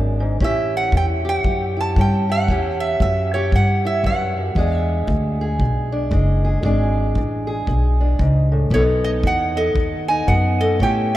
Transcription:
0.00 0.38 G#1 medium
0.00 0.20 F#2 medium
0.00 0.41 G#3 medium
0.00 0.39 D4 medium
0.00 0.39 G#4 medium
0.20 0.40 G#2 medium
0.40 0.91 A1 medium
0.40 0.88 A2 medium
0.40 1.97 C#4 medium
0.40 1.76 E4 medium
0.40 1.24 G4 medium
0.40 0.75 E5 medium
0.40 kick medium
0.77 0.93 F#5 medium
0.92 1.43 E2 medium
0.92 1.41 E3 medium
0.92 kick medium
0.97 1.05 G5 medium
1.25 2.28 G4 medium
1.29 1.75 F#5 medium
1.44 1.95 F#2 medium
1.44 1.92 E3 medium
1.44 kick medium
1.77 2.50 E4 medium
1.77 1.97 A5 medium
1.96 2.47 G2 medium
1.96 2.45 E3 medium
1.96 2.47 C#4 medium
1.96 kick medium
2.01 2.28 G5 medium
2.29 2.47 G4 medium
2.29 2.80 F#5 medium
2.48 2.99 E2 medium
2.48 2.97 A2 medium
2.48 4.55 C#4 medium
2.48 3.85 E4 medium
2.48 3.33 G4 medium
2.48 kick medium
2.80 2.99 E5 medium
3.00 3.51 F#2 medium
3.00 3.50 E3 medium
3.00 3.34 E5 medium
3.00 kick medium
3.34 4.55 G4 medium
3.34 3.54 C#5 medium
3.52 4.03 G2 medium
3.52 4.01 E3 medium
3.52 3.83 F#5 medium
3.52 kick medium
3.85 4.58 E4 medium
3.85 4.06 E5 medium
4.04 4.54 F#2 medium
4.04 4.37 G2 medium
4.04 4.75 F#5 medium
4.04 kick medium
4.38 4.56 F#2 medium
4.55 5.06 E2 medium
4.55 5.04 E2 medium
4.55 6.11 G#3 medium
4.55 5.91 D4 medium
4.55 5.41 G#4 medium
4.55 kick medium
4.75 5.05 E5 medium
5.07 5.58 D2 medium
5.07 5.56 E3 medium
5.07 kick medium
5.41 6.43 G#4 medium
5.59 6.10 B1 medium
5.59 6.09 B2 medium
5.59 kick medium
5.92 6.62 D4 medium
6.11 6.62 F#1 medium
6.11 6.60 E3 medium
6.11 6.62 G#3 medium
6.11 kick medium
6.45 6.62 G#4 medium
6.63 7.14 G#1 medium
6.63 7.12 E2 medium
6.63 8.72 G#3 medium
6.63 7.99 D4 medium
6.63 7.46 G#4 medium
6.63 kick medium
7.15 7.66 A1 medium
7.15 7.65 E3 medium
7.15 kick medium
7.47 8.70 G#4 medium
7.67 8.18 B1 medium
7.67 8.16 B2 medium
7.67 kick medium
8.01 8.70 D4 soft
8.19 8.70 C#2 medium
8.19 8.51 G#2 medium
8.19 kick medium
8.52 8.72 A2 medium
8.70 9.22 B1 medium
8.70 9.20 B2 medium
8.70 10.28 B3 medium
8.70 10.09 D#4 medium
8.70 8.82 C#5 medium
8.70 kick medium
8.74 9.56 A4 medium
9.04 9.10 D#5 medium
9.23 9.74 E2 medium
9.23 9.73 F#3 medium
9.23 9.58 F#5 medium
9.23 kick medium
9.57 10.60 A4 medium
9.57 10.05 D#5 medium
9.74 10.26 D#2 medium
9.74 10.24 F#2 medium
9.74 kick medium
10.08 10.79 D#4 medium
10.08 10.27 G#5 medium
10.27 10.78 F#2 medium
10.27 10.76 F#3 medium
10.27 10.78 B3 medium
10.27 10.61 F#5 medium
10.27 kick medium
10.61 10.79 A4 medium
10.61 10.79 D#5 medium
10.79 11.16 A2 medium
10.79 11.16 C#4 medium
10.79 11.16 E4 medium
10.79 11.16 G4 medium
10.79 11.14 G5 loud
10.79 kick medium

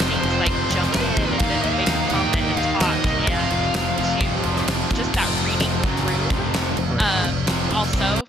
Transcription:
0.00 0.16 F1 medium
0.00 0.23 F2 medium
0.00 1.39 F2 medium
0.00 0.23 C3 medium
0.00 1.40 C3 medium
0.00 1.40 F3 loud
0.00 0.23 F3 medium
0.00 0.91 C5 medium
0.00 snare loud
0.23 0.39 F1 medium
0.23 0.47 F2 loud
0.23 0.47 C3 loud
0.23 0.48 F3 loud
0.23 crash medium
0.46 0.62 F1 medium
0.46 0.69 F2 medium
0.46 0.70 C3 medium
0.46 0.71 F3 medium
0.46 kick loud
0.46 crash medium
0.70 0.86 F1 loud
0.70 0.93 F2 medium
0.70 0.93 C3 medium
0.70 0.94 F3 medium
0.70 crash medium
0.83 snare soft
0.92 1.10 F1 loud
0.92 1.17 F2 loud
0.92 1.16 C3 loud
0.92 1.17 F3 loud
0.92 1.41 C5 medium
0.92 snare loud
0.92 crash medium
1.17 1.32 D#2 loud
1.17 1.39 F2 medium
1.17 1.39 C3 medium
1.17 1.40 F3 medium
1.17 kick medium
1.17 crash medium
1.38 1.56 D#2 loud
1.38 1.62 D#3 loud
1.38 1.63 A#3 loud
1.38 1.64 D#4 loud
1.38 1.61 F5 medium
1.38 kick loud
1.38 crash medium
1.62 1.80 D#2 medium
1.62 1.87 D#3 medium
1.62 1.87 A#3 medium
1.62 1.87 D#4 loud
1.62 2.11 F5 loud
1.62 crash medium
1.86 2.03 D#2 medium
1.86 2.09 D#3 medium
1.86 2.09 A#3 medium
1.86 2.10 D#4 medium
1.86 snare loud
1.86 crash medium
2.08 2.26 D#2 medium
2.08 2.33 D#3 loud
2.08 2.33 A#3 loud
2.08 2.34 D#4 loud
2.08 2.58 G5 loud
2.08 crash medium
2.33 2.49 D#2 loud
2.33 2.56 D#3 medium
2.33 2.57 A#3 medium
2.33 2.57 D#4 loud
2.33 kick loud
2.33 crash medium
2.56 2.72 D#2 loud
2.56 2.79 D#3 medium
2.56 2.80 A#3 medium
2.56 2.81 D#4 loud
2.56 2.75 F5 loud
2.56 crash medium
2.80 2.96 D#2 loud
2.80 3.04 D#3 medium
2.80 3.05 A#3 loud
2.80 3.05 D#4 loud
2.80 3.25 D#5 medium
2.80 snare loud
2.80 crash medium
3.04 3.19 C2 loud
3.04 3.27 D#3 medium
3.04 3.27 A#3 medium
3.04 3.27 D#4 medium
3.04 kick medium
3.04 crash medium
3.27 3.43 F1 medium
3.27 3.50 F2 medium
3.27 3.50 C3 loud
3.27 3.51 F3 loud
3.27 4.64 F5 medium
3.27 kick loud
3.27 crash medium
3.50 3.67 F1 medium
3.50 3.73 F2 medium
3.50 3.74 C3 medium
3.50 3.74 F3 medium
3.50 crash medium
3.74 3.90 F1 medium
3.74 3.96 F2 medium
3.74 3.97 C3 medium
3.74 3.97 F3 loud
3.74 snare loud
3.74 crash medium
3.97 4.14 F1 medium
3.97 4.20 F2 loud
3.97 4.20 C3 loud
3.97 4.21 F3 loud
3.97 crash medium
4.20 4.36 F1 loud
4.20 4.42 F2 medium
4.20 4.43 C3 medium
4.20 4.44 F3 medium
4.20 kick loud
4.20 crash medium
4.43 4.60 F1 medium
4.43 4.65 F2 medium
4.43 4.65 C3 medium
4.43 4.66 F3 medium
4.43 crash medium
4.56 snare soft
4.66 4.83 F1 loud
4.66 4.88 F2 loud
4.66 4.89 C3 medium
4.66 4.90 F3 loud
4.66 snare loud
4.66 crash medium
4.89 5.06 D#2 medium
4.89 5.12 F2 medium
4.89 5.12 C3 medium
4.89 5.13 F3 medium
4.89 kick medium
4.89 crash medium
5.13 5.80 F1 loud
5.13 5.83 F2 loud
5.13 5.83 C3 loud
5.13 5.83 F3 loud
5.13 kick loud
5.13 crash loud
5.38 crash medium
5.49 snare soft
5.60 snare loud
5.60 crash medium
5.83 6.27 F#1 medium
5.83 6.30 F#2 loud
5.83 6.30 C#3 loud
5.83 6.31 F#3 loud
5.83 kick loud
5.83 crash medium
5.96 snare soft
6.08 crash medium
6.30 6.74 F1 loud
6.30 6.76 F2 medium
6.30 6.77 C3 medium
6.30 6.77 F3 loud
6.30 kick loud
6.30 crash medium
6.54 snare loud
6.54 crash medium
6.77 6.99 F1 medium
6.77 6.96 F2 medium
6.77 6.97 C3 medium
6.77 crash medium
7.00 7.22 G#1 loud
7.00 7.23 G#2 loud
7.00 7.23 D#3 loud
7.00 7.23 G#3 loud
7.00 kick loud
7.00 crash loud
7.23 7.46 F1 medium
7.23 7.42 F2 medium
7.23 7.42 C3 medium
7.23 crash medium
7.46 7.69 F1 medium
7.46 7.69 F2 medium
7.46 7.69 C3 loud
7.46 7.70 F3 loud
7.46 snare loud
7.46 crash medium
7.70 7.92 F1 medium
7.70 7.89 F2 medium
7.70 7.89 C3 medium
7.70 crash medium
7.83 snare soft
7.93 8.21 C2 loud
7.93 8.21 C3 medium
7.93 8.21 G3 loud
7.93 8.21 C4 loud
7.93 kick loud
7.93 crash medium
8.16 crash medium

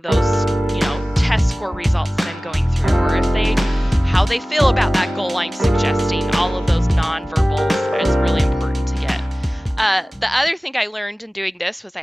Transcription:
0.08 2.82 G3 medium
0.08 2.83 A#3 medium
0.12 1.12 G1 loud
0.12 2.84 D4 medium
0.12 2.85 F4 medium
0.12 kick loud
0.12 closed hi-hat loud
0.16 2.86 A4 medium
0.33 closed hi-hat soft
0.48 closed hi-hat medium
0.69 closed hi-hat soft
0.81 snare loud
0.81 clap medium
0.81 closed hi-hat loud
1.16 1.45 A#1 loud
1.16 kick medium
1.16 snare soft
1.16 closed hi-hat medium
1.38 kick loud
1.38 closed hi-hat medium
1.51 closed hi-hat medium
1.72 muted upright bass stroke soft
1.84 2.14 G1 medium
1.84 kick loud
1.84 closed hi-hat medium
2.05 closed hi-hat medium
2.19 snare loud
2.19 clap medium
2.19 closed hi-hat loud
2.54 2.83 E1 loud
2.54 closed hi-hat medium
2.76 closed hi-hat medium
2.84 4.55 G3 medium
2.84 4.56 C4 medium
2.88 3.87 F1 loud
2.88 4.57 D#4 medium
2.88 4.58 F4 medium
2.88 kick loud
2.88 closed hi-hat loud
2.92 4.59 A4 medium
3.09 closed hi-hat soft
3.23 closed hi-hat medium
3.44 snare soft
3.44 closed hi-hat medium
3.57 snare loud
3.57 clap loud
3.57 closed hi-hat medium
3.92 4.21 F1 loud
3.92 kick medium
3.92 closed hi-hat medium
4.14 kick loud
4.14 closed hi-hat medium
4.27 closed hi-hat medium
4.58 4.90 G1 loud
4.58 5.58 G3 medium
4.58 5.63 C4 medium
4.58 5.64 D#4 medium
4.58 5.64 F4 medium
4.58 kick loud
4.58 closed hi-hat medium
4.62 5.65 G4 medium
4.81 closed hi-hat medium
4.95 snare loud
4.95 clap medium
4.95 closed hi-hat loud
5.29 closed hi-hat medium
5.52 closed hi-hat medium
5.60 7.99 G3 medium
5.60 8.00 A#3 medium
5.64 6.63 G1 loud
5.64 8.01 D4 medium
5.64 8.02 F4 medium
5.64 kick loud
5.64 closed hi-hat loud
5.68 5.74 G#4 medium
5.75 7.38 A4 medium
5.85 closed hi-hat soft
5.99 closed hi-hat medium
6.21 closed hi-hat soft
6.33 snare loud
6.33 clap loud
6.33 closed hi-hat medium
6.68 6.97 A#1 medium
6.68 kick medium
6.68 snare soft
6.68 closed hi-hat medium
6.90 kick loud
6.90 closed hi-hat medium
7.03 closed hi-hat medium
7.23 muted upright bass stroke soft
7.36 7.66 G1 loud
7.36 7.57 G4 medium
7.36 kick loud
7.36 closed hi-hat medium
7.57 7.70 G4 medium
7.57 7.70 A#4 medium
7.57 closed hi-hat medium
7.70 7.91 A4 medium
7.70 7.91 C5 medium
7.70 snare loud
7.70 clap medium
7.70 closed hi-hat loud
7.92 8.07 A#4 medium
7.92 8.25 D5 medium
8.00 10.75 G3 medium
8.00 10.76 C4 medium
8.04 8.35 C2 loud
8.04 10.77 D4 medium
8.04 10.78 F4 medium
8.04 closed hi-hat medium
8.08 10.79 A#4 medium
8.28 closed hi-hat medium
8.40 9.39 C2 loud
8.40 kick loud
8.40 closed hi-hat loud
8.61 closed hi-hat soft
8.75 closed hi-hat medium
8.96 snare soft
8.96 closed hi-hat medium
9.08 snare loud
9.08 clap loud
9.08 closed hi-hat loud
9.31 closed hi-hat soft
9.43 9.73 D2 medium
9.43 kick medium
9.43 closed hi-hat medium
9.65 kick loud
9.65 closed hi-hat medium
9.78 closed hi-hat medium
9.98 closed hi-hat soft
10.11 10.42 C2 loud
10.11 closed hi-hat medium
10.33 closed hi-hat medium
10.46 snare loud
10.46 clap medium
10.46 closed hi-hat loud
10.67 closed hi-hat soft
10.81 closed hi-hat medium
11.03 closed hi-hat medium

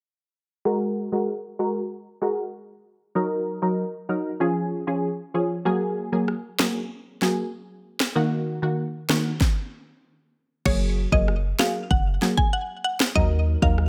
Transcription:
0.65 1.09 G#3 medium
0.65 1.09 F#4 medium
0.65 1.09 A#4 loud
1.12 1.34 G#3 medium
1.12 1.34 F#4 medium
1.12 1.34 A#4 medium
1.59 1.81 G#3 medium
1.59 1.81 F#4 medium
1.59 1.81 A#4 medium
2.21 2.43 G#3 medium
2.21 2.43 F#4 medium
2.21 2.44 A#4 medium
3.15 3.58 F#3 loud
3.15 3.59 D#4 medium
3.15 3.59 A#4 loud
3.62 3.84 F#3 medium
3.62 3.84 D#4 medium
3.62 3.84 A#4 medium
4.09 4.31 F#3 medium
4.09 4.31 D#4 medium
4.09 4.31 A#4 medium
4.40 4.83 F3 medium
4.40 4.84 C#4 medium
4.40 4.84 G#4 loud
4.87 5.09 F3 medium
4.87 5.09 C#4 medium
4.87 5.09 G#4 medium
5.34 5.56 F3 medium
5.34 5.56 C#4 medium
5.34 5.56 G#4 medium
5.65 6.09 F#3 loud
5.65 6.09 A#3 medium
5.65 6.09 G#4 loud
6.12 6.34 F#3 medium
6.12 6.34 A#3 medium
6.12 6.34 G#4 medium
6.28 cross-stick medium
6.59 6.81 F#3 medium
6.59 6.81 A#3 medium
6.59 6.81 G#4 medium
6.59 cross-stick medium
6.59 snare loud
7.22 7.43 F#3 medium
7.22 7.43 A#3 medium
7.22 7.44 G#4 medium
7.22 snare medium
8.00 cross-stick medium
8.00 snare loud
8.15 8.59 D#3 loud
8.15 8.59 A#3 medium
8.15 8.59 F#4 loud
8.62 8.84 D#3 medium
8.62 8.84 A#3 medium
8.62 8.84 F#4 medium
9.09 9.31 D#3 medium
9.09 9.31 A#3 medium
9.09 9.31 F#4 medium
9.09 cross-stick medium
9.09 snare loud
9.41 kick loud
9.41 snare medium
10.65 11.06 F#1 loud
10.65 11.09 F#3 medium
10.65 11.09 A#3 medium
10.65 11.09 G#4 loud
10.65 10.79 C#5 loud
10.65 kick loud
10.65 crash medium
11.12 11.53 F#1 medium
11.12 11.34 F#3 medium
11.12 11.34 A#3 medium
11.12 11.34 G#4 medium
11.12 11.25 D#5 medium
11.12 kick medium
11.28 cross-stick medium
11.59 11.81 F#3 medium
11.59 11.81 A#3 medium
11.59 11.81 G#4 medium
11.59 11.72 F5 medium
11.59 cross-stick medium
11.59 snare loud
11.91 12.18 F#1 loud
11.91 12.03 F#5 medium
11.91 kick medium
12.21 12.43 F#3 medium
12.21 12.43 A#3 medium
12.21 12.44 G#4 medium
12.21 snare medium
12.37 12.50 G#5 medium
12.37 kick medium
12.53 12.66 F#5 medium
12.84 12.97 F#5 medium
13.00 cross-stick medium
13.00 snare loud
13.15 13.56 D#2 loud
13.15 13.59 F#3 loud
13.15 13.59 D#4 medium
13.15 13.59 A#4 loud
13.15 13.28 D#5 loud
13.15 kick loud
13.62 13.88 D#2 loud
13.62 13.84 F#3 medium
13.62 13.84 D#4 medium
13.62 13.84 A#4 medium
13.62 13.75 F5 medium
13.62 kick medium
13.78 cross-stick medium

